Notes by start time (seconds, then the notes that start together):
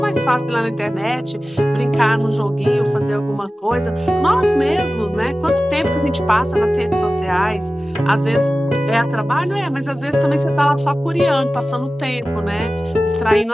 Already playing: C#3 E3 C#5
0.16 B4
0.86 E4
1.57 C#3 G#4
1.93 E4
2.64 B2 G#4
3.01 C#3
3.71 E2
4.08 F#4
4.43 G#4
4.79 B4
5.14 F#4
5.48 C#5
5.84 E2 B4
6.19 F#4
6.55 G#4
6.92 F#4
7.28 E3
7.98 C#3
8.35 C#5
8.71 B4
10.13 C#3 C#5
10.49 B4
11.20 C#5
11.55 E4
12.25 E2
12.60 B4
12.95 A4
13.31 G#4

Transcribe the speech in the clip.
mais fácil lá na internet, brincar num joguinho, fazer alguma coisa. Nós mesmos, né? Quanto tempo que a gente passa nas redes sociais, às vezes é a trabalho, é, mas às vezes também você está lá só curiando, passando o tempo, né? Distraindo